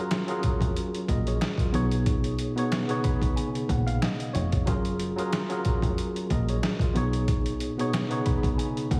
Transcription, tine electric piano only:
Already playing: F#3 C#4 F4 G#4 A#4
0.27 F#3 C#4 F4 G#4 A#4
1.09 A#4 D#5
1.28 G#4 C#5
1.59 F4 A#4
1.72 B2 B3 D#4 G#4 C#5
2.55 B2 B3 D#4 G#4 C#5
2.87 C#3 B3 D#4 G#4 C#5
3.04 B5
3.36 G#5
3.69 F#5
3.87 F5
4.02 D#5
4.34 C#5
4.65 F#3 C#4 F4 G#4 A#4
5.16 F#3 C#4 F4 G#4 A#4
5.49 F#3 C#4 F4 G#4 A#4
6.31 A#4 D#5
6.49 G#4 C#5
6.81 F4 A#4
6.94 B2 B3 D#4 G#4 C#5
7.77 B2 B3 D#4 G#4 C#5
8.09 C#3 B3 D#4 G#4 C#5
8.25 B5
8.58 G#5
8.91 F#5

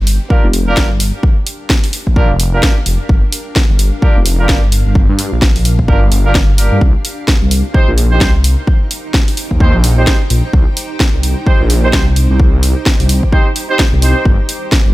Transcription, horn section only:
0.30 A#3 D4 F4 G4 A#4
0.67 A#3 D4 F4 G4 A#4
2.16 A#3 D4 F4 G4 A#4
2.53 A#3 D4 F4 G4 A#4
4.02 A#3 D4 F4 G4 A#4
4.39 A#3 D4 F4 G4 A#4
5.88 A#3 D4 F4 G4 A#4
6.25 A#3 D4 F4 G4 A#4
6.58 A#3 D4 F4 G4 A#4
7.74 C4 D#4 G4 C5
8.12 C4 D#4 G4 C5
9.60 C4 D#4 G4 C5
9.97 C4 D#4 G4 C5
11.47 C4 D#4 G4 C5
11.84 C4 D#4 G4 C5
13.33 C4 D#4 G4 C5
13.70 C4 D#4 G4 C5
14.02 C4 D#4 G4 C5

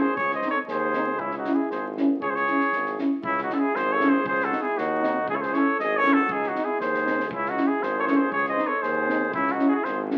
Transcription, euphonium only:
0.45 C4
0.96 C4
1.46 C#4
1.98 C#4
2.49 C#4
2.99 C#4
3.51 C#4
4.01 C#4
4.51 C4
5.02 C4
5.54 C#4
6.05 C#4
6.56 C4
7.06 C4
7.57 C#4
8.08 C#4
8.57 C4
9.07 C4
9.59 C#4
10.10 C#4

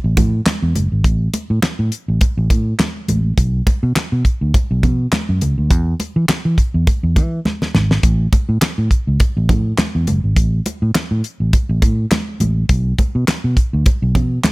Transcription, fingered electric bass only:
0.04 A1
0.17 A2
0.62 E2
0.76 F#1
0.92 G#1
1.04 A1
1.50 A2
1.63 muted fingered electric bass stroke
1.79 A2
2.08 A1
2.37 A1
2.50 A2
3.08 A1
3.38 B1
3.83 B2
3.96 muted fingered electric bass stroke
4.12 B2
4.41 D2
4.71 B1
4.83 B2
5.29 F#2
5.42 C#2
5.58 D2
5.71 E2
6.16 E3
6.29 muted fingered electric bass stroke
6.45 E3
6.74 E2
7.03 E2
7.16 E3
7.74 G#1
8.03 A1
8.49 A2
8.62 muted fingered electric bass stroke
8.78 A2
9.07 C#2
9.37 A1
9.49 A2
9.95 E2
10.08 F#1
10.24 G#1
10.36 A1
10.82 A2
10.95 muted fingered electric bass stroke
11.11 A2
11.40 A1
11.69 A1
11.82 A2
12.40 A1
12.69 B1
13.15 B2
13.28 muted fingered electric bass stroke
13.44 B2
13.73 D2
14.02 B1
14.15 B2

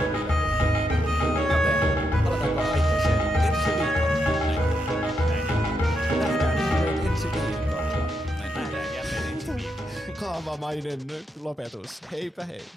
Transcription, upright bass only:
Already playing: G#1
0.29 D#2
0.45 G#1
0.60 G#1
0.90 D#2
1.51 A#1
1.67 D#2
1.82 C#2
1.98 A#1
2.13 G#1
2.74 D#2
2.89 G#1
3.04 G#1
3.35 D#2
3.96 A#1
4.12 D#2
4.27 D#2
4.57 G#1
5.18 D#2
5.35 G#1
5.49 G#1
5.80 D#2
6.41 A#1
6.57 D#2
6.72 D#2
7.02 G#1
7.64 D#2
7.80 D#2
7.94 B1
8.25 D#2
8.87 A#1
9.02 A#1
9.17 G2
9.48 G#1
10.10 D#2
10.25 D#2
10.40 B1
10.71 D#2
11.33 A#1
11.47 A#1
11.63 G2

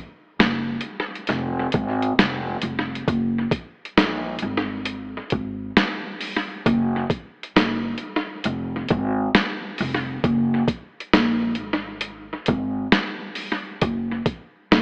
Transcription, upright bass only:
0.39 F#1
1.29 F1
1.75 G#1
2.19 F1
2.63 F1
3.08 F#1
3.97 A#1
4.42 G#1
5.33 G#1
6.66 F#1
7.56 F#1
8.45 F1
8.91 G#1
9.80 F1
10.24 F#1
11.15 A#1
11.59 G#1
12.49 G#1
13.82 F#1
14.72 F#1

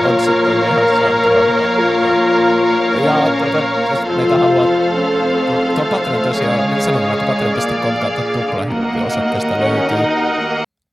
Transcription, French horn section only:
Already playing: F4
0.66 A#4
1.78 F4
2.94 C#4
4.07 F4
4.93 C#4
5.23 C4
5.81 A3
6.40 G#3
7.55 A#3
8.72 F#4 D#5

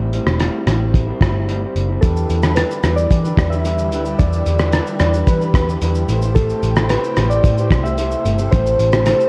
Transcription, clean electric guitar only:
Already playing: A2 G3 C4 E4
0.12 A2 G3 C4 E4
0.39 A2 G3 C4 E4
0.66 A2 G3 C4 E4
0.80 G3 C4 E4
1.07 G3 C4 E4
1.20 A2 G3 C4 E4
1.48 A2 G3 C4 E4
1.61 G3 C4 E4
1.88 G3 C4 E4
2.02 E3 D4 G4 B4
2.43 D4 G4 B4
2.56 E3 D4 G4 B4
2.83 E3 D4 G4 B4
3.24 D4 G4 B4
3.51 D4 G4 B4
3.64 E3 D4 G4 B4
3.92 E3 D4 G4 B4
4.04 D4 G4 B4
4.19 E3 D4 G4 B4
4.59 D4 G4 B4
4.73 E3 D4 G4 B4
5.00 E3 D4 G4 B4
5.13 D4 G4 B4
5.40 D4 G4 B4
5.67 D4 G4 B4
5.82 E3 D4 G4 B4
6.08 A3 E4 G4 C5
6.22 E4 G4 C5
6.35 A3 E4 G4 C5
6.76 E4 G4 C5
6.89 A3 E4 G4 C5
7.16 A3 E4 G4
7.20 C5
7.57 E4 G4 C5
7.84 E4 G4 C5
7.97 A3 E4 G4 C5
8.25 A3 E4 G4 C5
8.38 E4 G4 C5
8.52 A3 E4 G4 C5
8.92 E4 G4 C5
9.06 A3 E4 G4 C5

